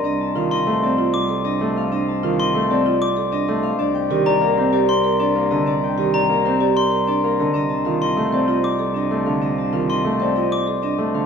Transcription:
<<
  \new Staff \with { instrumentName = "Glockenspiel" } { \time 6/4 \key f \mixolydian \tempo 4 = 192 r4. c'''8 r4. d'''8 r2 | r4. c'''8 r4. d'''8 r2 | r4. bes''8 r4. c'''8 r2 | r4. bes''8 r4. c'''8 r2 |
r4. c'''8 r4. d'''8 r2 | r4. c'''8 r4. d'''8 r2 | }
  \new Staff \with { instrumentName = "Harp" } { \time 6/4 \key f \mixolydian <c'' ees''>8 a''8 f''8 ees''8 c''8 d''2 ees''8 c''8 f''8 | ees''8 a''8 f''8 ees''8 c''8 d''2 ees''8 c''8 f''8 | d''8 g''8 ees''8 d''8 bes'8 c''8 d''4. d''8 bes'8 ees''8 | d''8 g''8 ees''8 d''8 bes'8 c''8 d''4. d''8 bes'8 ees''8 |
ees''8 a''8 f''8 ees''8 c''8 d''8 ees''4. ees''8 c''8 f''8 | ees''8 a''8 f''8 ees''8 c''8 d''8 ees''4. ees''8 c''8 f''8 | }
  \new Staff \with { instrumentName = "Marimba" } { \time 6/4 \key f \mixolydian d'8 r8 f'8 r4. f'8 r8 a'8 d'8 r4 | d'8 r8 f'8 r4. f'8 r8 a'8 d'8 r4 | d'8 r8 g'8 r4. g'8 r8 bes'8 d'8 r4 | d'8 r8 g'8 r4. g'8 r8 bes'8 d'8 r4 |
d'8 r8 f'8 r4 c''8 f'8 r8 a'8 d'8 r4 | d'8 r8 f'8 r4 c''8 f'8 r8 a'8 d'8 r4 | }
  \new Staff \with { instrumentName = "Grand piano" } { \time 6/4 \key f \mixolydian r4 ees8 r8 a8 c'8 r2 a8 r8 | r4 ees8 r8 a8 c'8 r2 a8 r8 | r4 ees8 r8 bes8 c'8 r2 bes8 d8 | r4 ees8 r8 bes8 c'8 r2 bes8 d8 |
r4 ees8 r8 a8 c'8 r2 a8 d8 | r4 ees8 r8 a8 c'8 r2 a8 d8 | }
  \new Staff \with { instrumentName = "Cello" } { \clef bass \time 6/4 \key f \mixolydian c,1.~ | c,1. | c,1.~ | c,1. |
c,1.~ | c,1. | }
>>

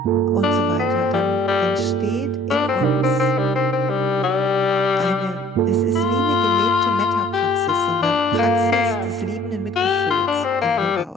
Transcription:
<<
  \new Staff \with { instrumentName = "Reed electric piano" } { \time 4/4 \key g \minor \tempo 4 = 87 <g, bes f' a'>2~ <g, bes f' a'>8 <g, bes f' a'>4. | <c d' ees' bes'>1 | <g, bes f' a'>1 | <g, bes f' a'>1 | }
  \new Staff \with { instrumentName = "Tenor saxophone" } { \time 4/4 \key g \minor r8 d'8 c'8 g8 g8 r4 d'16 c'16 | g16 c'16 c'16 g16 c'16 c'16 g8 g2 | r8 f'2 g'8 f'8 d'8 | bes8 bes8 r4 g'8 f'16 d'16 c'16 bes16 g16 f16 | }
>>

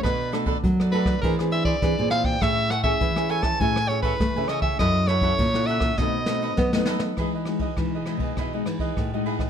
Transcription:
<<
  \new Staff \with { instrumentName = "Soprano saxophone" } { \time 4/4 \key e \major \tempo 4 = 101 b'8 r4 b'8 ais'8 e''16 d''8. f''16 g''16 | e''8 fis''16 e''8. gis''16 a''16 gis''8 cis''16 b'8. dis''16 e''16 | dis''8 cis''4 e''8 dis''4. r8 | r1 | }
  \new Staff \with { instrumentName = "Cavaquinho" } { \time 4/4 \key e \major <d' a' b' d''>8 <d' a' b' d''>16 <d' a' b' d''>16 r16 <a' b' d''>16 <d' a' b' d''>16 <a' b' d''>16 <e' gis' bis' d''>8 <e' gis' bis' d''>16 <e' gis' bis' d''>16 r16 <gis' bis' d''>16 <e' gis' bis' d''>16 <gis' bis' d''>16 | <a' cis'' e'' gis''>8 <a' cis'' e'' gis''>16 <a' cis'' e'' gis''>16 r16 <cis'' e'' gis''>16 <a' cis'' e'' gis''>16 <cis'' e'' gis''>16 <a' cis'' e'' gis''>8 <a' cis'' e'' gis''>16 <a' cis'' e'' gis''>16 r16 <cis'' e'' gis''>16 <a' cis'' e'' gis''>16 <cis'' e'' gis''>16 | <e' a' cis'' fis''>8 <e' a' cis'' fis''>16 <e' a' cis'' fis''>16 r16 <a' cis'' fis''>16 <e' a' cis'' fis''>16 <a' cis'' fis''>16 <dis' a' b' dis''>8 <dis' a' b' dis''>16 <dis' a' b' dis''>16 r16 <a' b' dis''>16 <dis' a' b' dis''>16 <a' b' dis''>16 | <e' gis' b' dis''>16 <gis' b' dis''>8 <gis' b' dis''>16 r16 <gis' b' dis''>16 <e' gis' b' dis''>16 <gis' b' dis''>16 <e' gis' b' dis''>16 <gis' b' dis''>16 r16 <gis' b' dis''>8 <gis' b' dis''>16 <e' gis' b' dis''>16 <gis' b' dis''>16 | }
  \new Staff \with { instrumentName = "Nylon-string guitar" } { \time 4/4 \key e \major << { <a d' fis'>16 r16 <a d' fis'>8. r16 <a d' fis'>8 <bis d' gis'>16 <bis d' gis'>8. <bis d' gis'>16 <bis d' gis'>8. | <cis' e' gis'>8 r16 <cis' e' gis'>8 <cis' e' gis'>8. <cis' e' gis'>16 r16 <cis' e' gis'>8 r16 <cis' e' gis'>8. | <cis' e' a'>8 r16 <cis' e' a'>8 <cis' e' a'>8. <a c' dis'>16 r16 <a c' dis'>8. <a dis'>8. | <gis dis' fis'>8 <gis dis' fis'>16 r16 <gis dis' fis'>16 r16 <gis dis' fis'>8. <gis dis' fis'>4 <gis dis' fis'>8. | } \\ { b,4 fis,4 e4 e4 | a4 e4 a4 e4 | fis4 cis4 b,4 fis4 | e4 b,4 e4 b,4 | } >> }
  \new Staff \with { instrumentName = "Nylon-string guitar" } { \clef bass \time 4/4 \key e \major b,4 fis4 e4 e16 ais,8. | a,4 e4 a,4 a16 cis8. | fis,4 ais,4 b,4 b16 b8. | e4 e8. b,16 b,8 e8 a,4 | }
  \new DrumStaff \with { instrumentName = "Drums" } \drummode { \time 4/4 <hh bd ss>16 hh16 <hh ss>16 <hh bd>16 <hh bd>16 <hh ss>16 hh16 <hh bd ss>16 <hh bd>16 <hh ss>16 hh16 bd16 <hh bd ss>16 hh16 <hh ss>16 <hh bd>16 | <hh bd ss>16 hh16 <hh ss>16 bd16 <hh bd>16 <hh ss>16 hh16 <bd ss>16 <hh bd>16 ss16 hh16 bd16 <hh bd ss>16 hh16 <hh ss>16 <hh bd>16 | <hh bd ss>16 hh16 <hh ss>16 <hh bd>16 <hh bd>16 <hh ss>16 hh16 <hh bd ss>16 <bd sn>8 sn8 <bd sn>16 sn16 sn16 sn16 | <bd cymr ss>8 <cymr ss>16 <bd cymr>16 <bd cymr ss>8 <cymr ss>16 <bd cymr>16 <bd cymr ss>8 <cymr ss>16 <bd cymr>16 <bd cymr ss>8 cymr16 <bd cymr ss>16 | }
>>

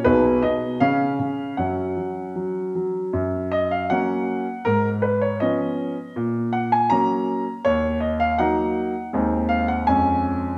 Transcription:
<<
  \new Staff \with { instrumentName = "Grand piano" } { \time 2/4 \key fis \major \tempo 4 = 80 << { b'8 dis''8 eis''4 | fis''4. r8 | r8 dis''16 eis''16 fis''4 | ais'8 b'16 cis''16 dis''4 |
r8 fis''16 gis''16 ais''4 | cis''8 dis''16 eis''16 fis''4 | r8 eis''16 fis''16 gis''4 | } \\ { <dis' gis'>4 <cis' gis'>4 | <cis' fis'>2 | r2 | r2 |
r2 | r2 | r2 | } >> }
  \new Staff \with { instrumentName = "Grand piano" } { \clef bass \time 2/4 \key fis \major <b,, b,>8 b,8 cis8 cis8 | <fis, fis>8 fis8 fis8 fis8 | fis,4 <fis ais cis'>4 | gis,4 <eis b cis'>4 |
ais,4 <fis ais cis'>4 | dis,4 <fis ais dis'>4 | <dis, gis bis dis'>4 <eis, gis cis'>4 | }
>>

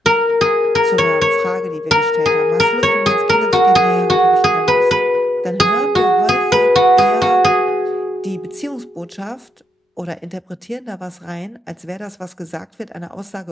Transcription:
\new Staff \with { instrumentName = "Guzheng" } { \time 4/4 \key gis \minor \tempo 4 = 130 ais'8. gis'16 r8 ais'8 cis''8 cis''4. | ais'8. gis'16 r8 ais'8 cis''8 gis'8 ais'8 fis'8 | gis'8. fis'16 r8 gis'8 b'8 b'4. | gis'8. fis'16 r8 gis'8 b'8 fis'8 gis'8 fis'8 |
gis'2. r4 | r1 | }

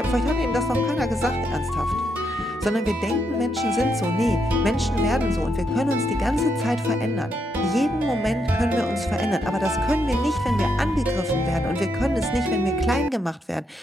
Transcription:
<<
  \new Staff \with { instrumentName = "Flute" } { \time 4/4 \key a \minor \tempo 4 = 128 a''8 b''4. a''8 g''8 a''8 cis'''8~ | cis'''8 dis'''4 r8 b''8 gis''8 e''8 g''8~ | g''8 a''4. gis''4 e''8 a''8~ | a''2. r4 |
g''4 e''4 f''4. g''8 | a''4. b''2 r8 | g''4 e''4 fis''4. a''8 | }
  \new Staff \with { instrumentName = "Cuban tres" } { \time 4/4 \key a \minor b8 e'4 c'4 a'8 f'8 r8 | r8 fis'4 b'8 e'8 b'4 e'8 | c'8 e'4 b4 gis'8 e'8 r8 | r8 a'4 b'8 e'8 b'4 d'8 |
b4 d'4 a8 c'4 f'8~ | f'8 a8 f'8 b4 f'4 c'8 | c'4 e'4 d'8 fis'4 b'8 | }
  \new Staff \with { instrumentName = "Nylon-string guitar" } { \time 4/4 \key a \minor <c e b c' e'>4 <e b c' e'>8 <e b c' e'>8 r8 <f a c' f'>8 <f a c' f'>4 | <dis a b fis'>4 <dis a b fis'>8 <a b fis'>8 r8 <e gis b e'>8 <e gis b e'>4 | <e a c' e'>4 <e a c' e'>8 <a c' e'>8 r8 <e gis b e'>8 <e gis b e'>4 | <c e b c' e'>4 <e b c' e'>8 <e b c' e'>8 r8 <e b c' e'>8 <e b c' e'>4 |
<b, d g b e'>2 r8 <f a c' f'>8 <f a c' f'>8 <f a c' f'>8 | <d a d' f'>2 r8 <b f'>8 <g b f'>8 <b f'>8 | <c e a c' e'>2 r8 <fis a e' fis'>8 <fis a e' fis'>8 <fis a e' fis'>8 | }
  \new Staff \with { instrumentName = "Upright bass" } { \clef bass \time 4/4 \key a \minor a,,4 a,,8 a,8 f,,2 | dis,4 dis,8 dis8 e,2 | a,,4 a,,8 f,,8 e,,2 | a,,4 a,,8 a,2 r8 |
e,8. b,,8. c,8 f,16 f,4 f,8 r16 | d,8. a,,8. d,8 g,,16 g,,4 g,,8 r16 | c,8. g,8. c,8 d,16 d,4 d,8 r16 | }
>>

